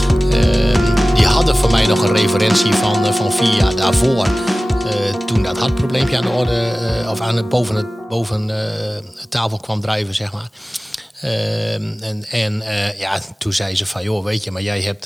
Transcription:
Already playing: F#3 A#3 F4 F#4
0.03 closed hi-hat
0.10 F#1 F#3, kick, closed hi-hat
0.21 closed hi-hat
0.32 A#3, closed hi-hat
0.43 F#1, kick, closed hi-hat
0.54 closed hi-hat
0.75 F#1 F4, kick, snare, clap, closed hi-hat
0.86 closed hi-hat
0.97 F#4, snare, clap, closed hi-hat
1.08 closed hi-hat
1.19 F#1 F4, kick, closed hi-hat
1.30 closed hi-hat
1.41 closed hi-hat
1.63 A#3, closed hi-hat
1.70 closed hi-hat
1.78 closed hi-hat
1.85 F#3, closed hi-hat
1.96 closed hi-hat
2.07 A#3, closed hi-hat
2.18 closed hi-hat
2.29 closed hi-hat
2.40 closed hi-hat
2.51 F4, snare, clap, open hi-hat
2.62 closed hi-hat
2.73 F#4, snare, clap, closed hi-hat
2.84 closed hi-hat
2.94 F4, closed hi-hat
3.05 closed hi-hat
3.17 closed hi-hat
3.38 A#3, closed hi-hat
3.46 closed hi-hat
3.53 closed hi-hat
3.60 F#3, kick, closed hi-hat
3.71 closed hi-hat
3.82 A#3, closed hi-hat
3.93 kick, closed hi-hat
4.04 closed hi-hat
4.26 F4, kick, snare, clap, closed hi-hat
4.37 closed hi-hat
4.48 F#4, snare, clap, closed hi-hat
4.59 closed hi-hat
4.70 F4, kick, closed hi-hat
4.81 closed hi-hat
4.92 closed hi-hat
5.14 A#3, closed hi-hat
5.21 closed hi-hat
5.28 closed hi-hat
5.35 F#3, kick, closed hi-hat
5.46 closed hi-hat
5.57 A#3, closed hi-hat
5.68 kick, closed hi-hat
5.79 closed hi-hat
6.01 F4, kick, snare, clap, closed hi-hat
6.12 closed hi-hat
6.23 F#4, snare, clap, closed hi-hat
6.34 closed hi-hat
6.45 F4, kick, closed hi-hat
6.56 closed hi-hat
6.67 closed hi-hat
6.89 A#3, kick, closed hi-hat
6.96 closed hi-hat
7.03 closed hi-hat
7.11 F#3
7.33 A#3
7.76 F4
7.98 F#4
8.20 F4
8.64 A#3
8.86 F#3
9.08 A#3
9.52 F4
9.73 F#4
9.95 F4
10.39 A#3

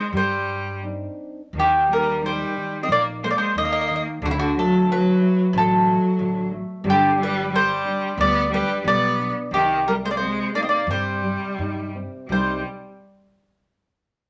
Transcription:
Already playing: G#3 C5
0.13 G2 G3
0.17 C5
0.83 C4 D4 D#4
1.53 D#2 D#3
1.59 G4
1.88 G3 A#3
1.93 A#4
2.21 G3 D#4
2.26 C5
2.56 D#3
2.82 C4 D#5
2.88 A#1 A#3 D#4
2.92 D5
3.22 G#3 A#3 C5
3.27 A#3 D5
3.35 G#3 C5
3.55 D#2 A#3 D#4 D#5
3.65 D#5
3.72 D#5
3.81 D#5
3.88 D#3 D#5
3.96 D#5
4.22 D2 D3 F#4
4.29 C3 E4
4.36 D3 F#4
4.55 F#3 A3 A4
4.88 D3 F#3 B4
5.20 A3
5.52 A1 D3 F#3
5.58 A4
5.86 A3
6.19 A1 D3
6.51 A3
6.84 G1 D3 G3
6.90 G4
7.17 G3 D4
7.23 B4
7.50 G3
7.56 C5
7.85 D4
8.18 D2 G3 B3 D5
8.51 G3 D4 B4
8.84 B1 G3 B3 D5
9.19 D4
9.51 C2 C3 D#3 G4
9.87 G3 A#4
10.04 G#3 C5
10.11 A#3 D5
10.17 G#3 C4 C5
10.55 A#3 D#4 D5
10.63 C4 D#5
10.68 A#3 D5
10.87 G2 G3 C4 C5
11.23 G3
11.59 G2 D#4
11.95 C4
12.28 C2 C3 G3 C4 D#4 G4
12.32 C5

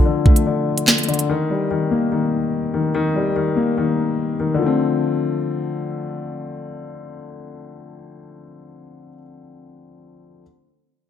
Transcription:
Already playing: D3 F3 A3
0.05 D3
0.26 A3, kick
0.36 closed hi-hat
0.47 D3
0.78 closed hi-hat
0.87 snare, clap
0.98 closed hi-hat
1.03 closed hi-hat
1.08 D3, closed hi-hat
1.14 closed hi-hat
1.19 closed hi-hat
1.29 D#3
1.50 G3
1.71 D#3
1.91 A#3
2.12 D#3
2.74 D#3
2.94 D#3
3.15 G3
3.36 D#3
3.56 A#3
3.78 D#3
4.40 D#3
4.54 D3 F3
4.62 A3 C4

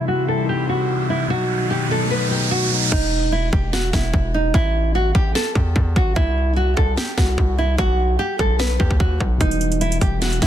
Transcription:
Already playing: C3 E3 G3 C4 E4, riser
0.08 F#4
0.26 C3 G3 A4
0.31 E4
0.36 C3 G3
0.42 D#4
0.49 G4
0.66 C3 G3 F#4
0.72 E4
1.10 E4
1.27 B2 D#3 F#3 B3 F#4
1.33 D#4
1.70 G4
1.88 B2 F#3 A4
1.94 D#4
1.98 B2 F#3
2.04 A3
2.10 B4
2.28 B2 F#3 G4
2.34 D#4
2.51 F#4
2.69 B2 F#3
2.75 D#4
2.92 E1 D#4, kick, crash
3.32 E4
3.53 E1 G4, kick
3.73 F#4, snare
3.93 E1 E4, kick, snare
4.14 E1, kick
4.34 D#4
4.54 A1 E4, kick
4.95 F#4
5.15 A1 G4, kick
5.35 A4, snare
5.55 E2 G4, kick
5.76 E2, kick
5.96 A1 F#4, kick
6.16 C2 E4, kick
6.56 F#4
6.77 C2 A4, kick
6.97 G4, snare
7.18 C2 F#4, kick, snare
7.38 C2, kick
7.58 E4
7.78 B1 F#4, kick
8.19 G4
8.39 B1 A4, kick
8.59 B4, snare
8.80 D#2 G4, kick
8.91 kick
9.00 F#4, kick
9.20 B1, kick
9.38 E1 B2 G3 D#4, kick, closed hi-hat
9.44 E3
9.51 closed hi-hat
9.61 closed hi-hat
9.72 closed hi-hat
9.81 E4, closed hi-hat
9.92 closed hi-hat
10.01 E1 G4, kick, closed hi-hat
10.22 F#4, snare, closed hi-hat
10.32 closed hi-hat
10.39 E1 B2 G3 E4, kick, snare, closed hi-hat

